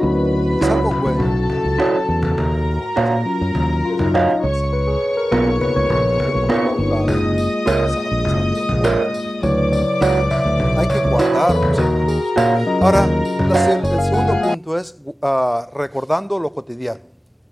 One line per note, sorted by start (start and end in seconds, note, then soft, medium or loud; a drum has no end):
0.00 0.55 D2 loud
0.00 0.87 F#3 soft
0.00 0.87 C#4 soft
0.00 0.29 D#4 medium
0.00 0.87 E4 medium
0.00 1.18 F#4 medium
0.00 0.29 A#4 medium
0.00 1.18 B4 medium
0.00 0.46 C#5 soft
0.00 0.63 D#5 medium
0.00 1.18 B5 medium
0.00 cajon slap soft
0.18 cajon slap soft
0.33 cajon slap soft
0.61 0.87 C#2 medium
0.61 0.78 E4 medium
0.61 0.79 F#4 medium
0.61 0.79 C#5 medium
0.61 cajon slap loud
0.91 cajon bass medium
1.06 1.19 D2 medium
1.19 1.46 B1 medium
1.19 2.63 F#4 medium
1.19 2.36 A4 medium
1.19 2.35 A5 loud
1.19 cajon bass medium
1.50 2.64 A4 medium
1.50 cajon bass medium
1.65 1.78 C#2 medium
1.78 1.96 E4 medium
1.78 1.96 F#4 medium
1.78 1.96 C#5 medium
1.78 cajon slap loud
2.08 2.34 E2 medium
2.08 cajon slap soft
2.23 cajon bass medium
2.38 2.77 D#2 medium
2.38 4.40 A#4 medium
2.38 4.40 A#5 loud
2.38 cajon bass loud
2.53 cajon slap soft
2.68 cajon slap soft
2.96 3.23 A#2 medium
2.96 3.13 F#4 medium
2.96 3.14 C#5 medium
2.96 3.14 F5 medium
2.96 cajon slap loud
3.25 4.10 F#3 medium
3.25 4.10 C#4 soft
3.25 3.84 F4 medium
3.25 cajon slap soft
3.41 3.54 F#2 medium
3.55 3.81 D#2 medium
3.55 cajon bass medium
3.85 4.00 F4 medium
3.85 cajon slap soft
3.99 4.25 F#2 medium
3.99 4.15 D#4 medium
3.99 cajon bass medium
4.14 4.31 F#4 medium
4.14 4.32 C#5 medium
4.14 4.45 D#5 loud
4.14 4.32 F5 medium
4.14 cajon slap loud
4.43 4.95 C#2 medium
4.43 7.04 C#5 medium
4.43 4.74 C#5 loud
4.43 7.04 C#6 medium
4.43 cajon slap soft
4.73 4.88 B4 medium
4.73 cajon slap soft
4.87 5.18 G#4 medium
4.87 cajon slap soft
5.02 cajon slap soft
5.17 5.63 A#4 medium
5.31 5.58 B1 medium
5.31 6.16 A#3 medium
5.31 5.48 B3 medium
5.31 6.16 B3 medium
5.31 6.16 D#4 soft
5.31 5.49 F4 medium
5.31 6.16 F4 medium
5.31 5.49 A#4 medium
5.31 cajon slap loud
5.61 5.77 B4 medium
5.61 cajon bass medium
5.75 5.89 C#2 medium
5.75 7.12 C#5 medium
5.75 cajon slap soft
5.90 6.16 A#1 medium
5.90 cajon bass medium
6.05 cajon slap soft
6.20 7.34 G#4 medium
6.20 cajon bass medium
6.35 6.48 B1 medium
6.49 6.76 A#3 soft
6.49 6.66 B3 medium
6.49 6.76 B3 soft
6.49 6.76 D#4 soft
6.49 6.66 F4 medium
6.49 6.76 F4 medium
6.49 6.66 A#4 medium
6.49 cajon slap loud
6.78 7.08 G1 medium
6.78 7.34 D#4 medium
6.78 cajon slap soft
7.08 7.47 F#1 loud
7.08 7.47 G#3 medium
7.08 7.47 A#3 soft
7.08 7.48 F4 medium
7.08 8.51 G#4 medium
7.08 9.39 D#5 medium
7.08 9.39 D#6 loud
7.08 cajon bass loud
7.08 tambourine soft
7.23 cajon slap soft
7.38 cajon slap soft
7.38 tambourine soft
7.66 7.93 C#2 medium
7.66 7.83 F4 medium
7.66 7.84 A#4 medium
7.66 7.84 C#5 medium
7.66 cajon slap loud
7.66 tambourine medium
7.96 cajon slap soft
7.96 tambourine soft
8.11 8.24 A#1 medium
8.25 8.51 F#1 medium
8.25 8.52 G#3 soft
8.25 8.52 A#3 soft
8.25 8.52 F4 medium
8.25 cajon bass medium
8.55 cajon slap soft
8.55 tambourine soft
8.69 8.95 A#1 medium
8.69 cajon bass medium
8.84 9.01 F4 medium
8.84 9.01 A#4 medium
8.84 9.02 C#5 medium
8.84 cajon slap loud
8.84 tambourine medium
9.13 cajon slap soft
9.13 tambourine medium
9.42 9.82 D2 loud
9.42 9.82 C#3 medium
9.42 9.82 F#3 medium
9.42 9.83 E4 medium
9.42 11.59 B4 medium
9.42 9.73 C#5 loud
9.42 11.15 D5 medium
9.42 11.16 D6 loud
9.42 cajon slap soft
9.42 tambourine soft
9.58 cajon slap soft
9.72 10.33 D5 loud
9.72 cajon slap soft
9.72 tambourine soft
10.01 10.27 C#2 medium
10.01 10.18 E4 medium
10.01 10.19 F#4 medium
10.01 10.19 C#5 medium
10.01 cajon slap loud
10.01 tambourine medium
10.31 10.92 E5 loud
10.31 cajon bass medium
10.31 tambourine soft
10.45 10.59 D2 medium
10.60 10.86 B1 medium
10.60 cajon bass loud
10.90 11.50 C#5 loud
10.90 cajon bass medium
10.90 tambourine soft
11.05 11.18 C#2 medium
11.19 11.36 E4 medium
11.19 11.36 F#4 medium
11.19 11.77 B4 medium
11.19 11.37 C#5 medium
11.19 11.77 B5 medium
11.19 cajon slap loud
11.19 tambourine medium
11.48 11.75 E2 medium
11.48 11.72 A4 medium
11.48 cajon slap soft
11.48 tambourine soft
11.63 cajon bass loud
11.72 11.78 G#4 medium
11.78 12.17 D#2 loud
11.78 12.08 F#4 medium
11.78 13.80 A#4 medium
11.78 13.79 A#5 loud
11.78 cajon bass loud
11.78 tambourine soft
11.93 cajon slap soft
12.08 12.35 G#4 medium
12.08 cajon slap soft
12.08 tambourine medium
12.36 12.63 A#2 medium
12.36 12.53 F#4 medium
12.36 12.67 A#4 medium
12.36 12.53 C#5 medium
12.36 12.54 F5 medium
12.36 cajon slap loud
12.36 tambourine medium
12.66 13.50 F#3 medium
12.66 13.50 C#4 medium
12.66 13.51 F4 medium
12.66 13.21 D#5 medium
12.66 cajon slap soft
12.81 12.94 F#2 medium
12.95 13.21 D#2 medium
12.95 cajon bass medium
12.95 tambourine soft
13.25 cajon slap soft
13.25 tambourine soft
13.39 13.65 F#2 medium
13.39 cajon bass loud
13.54 13.71 F#4 medium
13.54 14.09 A#4 medium
13.54 13.71 C#5 medium
13.54 13.71 F5 medium
13.54 cajon slap loud
13.54 tambourine medium
13.83 14.35 F#1 loud
13.83 14.54 G#4 medium
13.83 13.97 C#5 medium
13.83 14.54 G#5 loud
13.83 cajon slap soft
13.83 tambourine medium
13.98 14.13 F5 loud
14.12 14.54 G#3 medium
14.12 14.54 A#3 medium
14.12 14.54 F4 medium
14.12 14.28 F#5 loud
14.12 cajon slap medium
14.12 tambourine soft
14.28 14.43 F5 loud
14.28 cajon slap soft
14.43 14.54 D#5 loud
14.43 cajon slap soft
14.43 tambourine medium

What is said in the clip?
¿Es algo bueno? No, no es algo bueno. Tengo que dejar de pensarlo. Tengo que ponerlo a un lado y empezar a pensar de otra manera. Hay que guardarnos, hermanos. Ahora, el segundo punto es ah, recordando lo cotidiano.